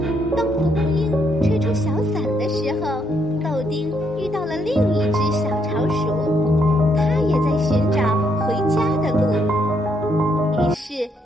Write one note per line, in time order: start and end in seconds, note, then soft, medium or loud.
0.00 0.55 C#2 soft
0.06 0.47 E4 soft
0.32 0.55 A4 soft
0.32 0.55 C#5 soft
0.57 1.37 D#2 soft
0.85 1.28 D#4 soft
1.12 1.37 G4 soft
1.12 1.37 C#5 soft
1.41 3.06 G#2 soft
1.69 2.14 D#4 soft
1.97 2.42 G#4 soft
2.25 2.69 C5 soft
2.54 2.98 G#4 soft
2.81 3.26 D#4 soft
3.09 3.54 D#3 soft
3.37 3.82 D#4 soft
3.65 4.10 G#4 soft
3.93 4.38 C5 soft
4.22 4.66 G#4 soft
4.49 4.76 D#4 soft
4.76 6.21 G#2 soft
4.76 5.07 D#5 soft
4.95 5.25 G#4 soft
5.14 5.44 C6 soft
5.33 5.63 D#5 soft
5.51 5.81 G#5 soft
5.71 6.00 G#4 soft
5.77 6.16 D#3 soft
5.90 6.19 C6 soft
6.09 6.37 D#5 soft
6.26 6.64 D#3 soft
6.26 6.54 G#4 soft
6.44 6.73 D#2 soft
6.61 6.90 C6 soft
6.79 7.08 D#5 soft
6.98 7.27 G#5 soft
7.16 7.45 G#4 soft
7.22 7.60 D#3 soft
7.33 7.62 C6 soft
7.51 7.69 D#5 soft
7.70 9.09 G#2 soft
7.70 7.99 D#5 soft
7.88 8.16 G4 soft
8.04 8.33 C#6 medium
8.23 8.51 D#5 soft
8.41 8.69 G5 soft
8.59 8.87 G4 soft
8.65 9.03 D#3 soft
8.77 9.06 C#6 soft
8.96 9.13 D#5 soft
9.14 10.54 G#2 soft
9.14 9.43 D#5 soft
9.32 9.60 G#4 soft
9.49 9.78 C6 medium
9.69 9.97 D#5 soft
9.86 10.14 G#5 soft
10.03 10.32 G#4 soft
10.09 10.48 D#3 soft
10.20 10.50 C6 soft
10.39 10.57 D#5 soft
10.58 10.75 C#2 soft
10.58 10.75 F5 soft